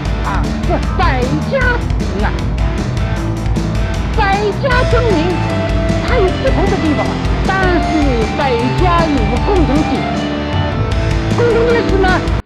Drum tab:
CC |----------------|----------------|----------------|x---------------|
RD |----------------|----------------|----------------|--x-x-x-x-x-x-x-|
HH |x-x-x-x-x-x-x-x-|x-x-x-x-x-x-x-x-|x-x-x-x-x-x-x-x-|----------------|
SD |----o-------o---|----o-------o---|----o-------o---|--o-o--o----o---|
T2 |----------------|----------------|----------------|----------------|
FT |----------------|----------------|----------------|----------------|
BD |o--o--o-o-o-----|o--o--o-o-o---o-|---o--o-o-o-----|o-o-------o---o-|

CC |----------------|x---------------|----------------|x---------------|
RD |x-x-x-x-x-x-x-x-|--x-x-x-x-x-x-x-|x-x-x-x---------|--x-x-x-x-x-x-x-|
HH |----------------|----------------|----------------|----------------|
SD |----o--o----o---|----o-------o---|----o---o-------|--o-o-------o---|
T2 |----------------|----------------|------------o---|----------------|
FT |----------------|----------------|--------------o-|----------------|
BD |--o-------o---o-|--o-------o---o-|o-o-------------|o-o-------o---o-|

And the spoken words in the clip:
啊是百家争鸣啊，百家争鸣，它有不同的地方啊，但是百家有个共同点，共同点是什么？